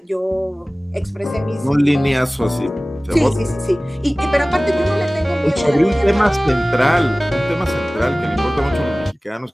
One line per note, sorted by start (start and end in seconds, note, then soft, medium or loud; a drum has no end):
0.31 0.66 D#2 medium
0.66 1.01 F2 medium
1.01 1.36 G2 medium
1.24 1.69 D#3 medium
1.24 1.70 G#3 medium
1.24 1.70 C#4 soft
1.24 1.70 G4 medium
1.24 1.71 C5 medium
1.36 1.71 G#2 medium
1.72 2.06 F2 medium
1.94 2.06 G#3 medium
1.94 2.06 C#4 soft
1.94 2.06 G4 medium
1.94 2.06 C5 medium
1.94 2.06 F5 medium
2.06 2.40 C2 medium
2.41 2.62 A#1 medium
2.41 2.61 F#3 soft
2.41 2.62 B3 soft
2.41 2.62 E4 soft
2.41 2.62 A4 soft
2.41 2.62 D5 medium
2.64 2.94 F3 medium
2.64 2.94 A#3 soft
2.64 2.95 D#4 soft
2.64 2.95 G#4 soft
2.64 2.95 C#5 soft
2.64 muted upright bass stroke soft
2.77 3.11 C#2 medium
3.12 3.45 G#1 medium
3.12 3.32 E3 soft
3.12 3.32 A3 soft
3.12 3.32 D4 soft
3.12 3.32 G4 soft
3.12 3.32 C5 soft
3.35 3.46 F3 soft
3.35 3.47 A#3 soft
3.35 3.47 D#4 soft
3.35 3.47 G#4 soft
3.35 3.48 C#5 medium
3.46 3.79 A#1 medium
3.46 4.00 F3 soft
3.46 4.00 A#3 soft
3.46 4.00 D#4 soft
3.46 4.00 G#4 soft
3.50 4.00 C#5 medium
3.80 4.15 C2 medium
4.16 4.49 C#2 medium
4.16 4.52 D#3 soft
4.16 4.52 G#3 soft
4.16 4.52 C#4 soft
4.16 4.41 G4 medium
4.16 4.53 G4 soft
4.16 4.53 C5 soft
4.39 4.55 F4 medium
4.50 4.83 D#2 medium
4.50 4.72 F#3 soft
4.50 4.72 B3 soft
4.50 5.22 D#4 loud
4.50 ride soft
4.54 4.72 E4 soft
4.54 4.72 A4 soft
4.54 4.73 C#5 medium
4.73 5.49 F3 soft
4.73 5.49 A#3 soft
4.73 5.49 D#4 soft
4.73 5.50 G#4 soft
4.73 5.50 C5 medium
4.73 ride soft
4.84 5.19 G2 medium
4.84 hi-hat pedal medium
4.84 ride medium
5.08 ride medium
5.20 5.54 F2 medium
5.24 5.58 C#4 medium
5.55 5.76 D#2 medium
5.55 6.53 C3 soft
5.55 6.53 G3 medium
5.55 6.29 A#3 medium
5.55 6.54 F4 medium
5.55 6.53 A#4 soft
5.55 6.53 C#5 medium
5.55 ride soft
5.76 muted upright bass stroke soft
5.91 6.25 C#2 medium
5.91 hi-hat pedal soft
5.91 ride medium
6.13 snare soft
6.13 ride soft
6.25 6.60 C2 medium
6.25 6.50 G4 medium
6.25 ride soft
6.47 7.18 F4 medium
6.47 kick medium
6.47 ride medium
6.60 6.93 A#1 medium
6.83 7.28 G#3 medium
6.83 7.28 C#4 soft
6.83 7.29 G4 medium
6.83 7.29 C5 medium
6.83 7.29 D#5 medium
6.94 7.28 G#1 medium
6.94 hi-hat pedal medium
6.94 ride medium
7.20 7.31 D#4 medium
7.28 7.62 A#1 medium
7.28 7.50 F3 soft
7.28 7.51 A#3 soft
7.28 7.63 C#4 medium
7.28 7.50 D#4 soft
7.28 7.51 G#4 soft
7.28 7.51 D#5 medium
7.28 ride medium
7.63 7.98 D#2 medium
7.63 7.98 C#4 medium
7.63 ride soft
7.67 8.19 F3 soft
7.67 8.19 A#3 soft
7.67 8.19 D#4 soft
7.67 8.19 G#4 soft
7.67 8.19 C5 medium
7.88 ride soft
7.96 8.32 F2 medium
7.96 8.03 D#4 medium
8.01 8.36 F4 medium
8.01 hi-hat pedal soft
8.01 mid tom soft
8.13 mid tom soft
8.24 mid tom medium
8.33 8.68 C#2 medium
8.33 snare soft
8.37 8.89 F3 soft
8.37 8.89 A#3 soft
8.37 8.89 D#4 soft
8.37 8.60 G4 medium
8.37 8.89 G#4 soft
8.37 8.90 C5 medium
8.57 8.74 F4 medium
8.57 kick medium
8.57 crash medium
8.70 9.04 D#2 medium
8.70 9.13 C3 medium
8.70 9.13 G3 medium
8.70 9.13 D#4 medium
8.70 9.13 F4 medium
8.70 9.13 A#4 medium
8.70 9.13 C#5 medium
9.05 9.13 G2 medium
9.05 hi-hat pedal soft
9.05 ride medium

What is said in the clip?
yo expresé mis... Un lineazo así. Sí, sí, sí, sí. Y, pero aparte yo no le tengo miedo a un tema central, un tema central que le importa mucho a los mexicanos,